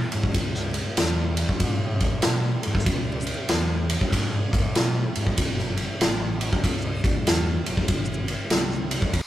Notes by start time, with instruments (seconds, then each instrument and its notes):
0.12 fingered electric bass G#2, ride
0.23 kick
0.34 fingered electric bass C#2, kick, ride
0.55 snare
0.74 ride
0.97 fingered electric bass E2, snare, ride
1.37 ride
1.49 kick
1.60 fingered electric bass G#2, kick, ride
2.00 kick, ride
2.22 fingered electric bass B2, snare, ride
2.63 fingered electric bass G#2, ride
2.75 kick
2.86 fingered electric bass C#2, kick, ride
3.27 ride
3.49 fingered electric bass E2, snare, ride
3.90 ride
4.01 kick
4.13 fingered electric bass G#2, kick, ride
4.53 kick, ride
4.75 fingered electric bass B2, snare, ride
5.15 fingered electric bass G#2, ride
5.27 kick
5.38 fingered electric bass F#1, kick, ride
5.59 snare
5.77 ride
6.01 fingered electric bass A1, snare, ride
6.41 ride
6.53 kick
6.64 fingered electric bass C#2, kick, ride
7.04 kick, ride
7.27 fingered electric bass E2, snare, ride
7.66 fingered electric bass F#1, ride
7.77 kick
7.88 fingered electric bass G#1, kick, ride
8.28 ride
8.50 fingered electric bass C2, snare, ride
8.91 ride
9.02 kick
9.13 fingered electric bass D#2, kick, ride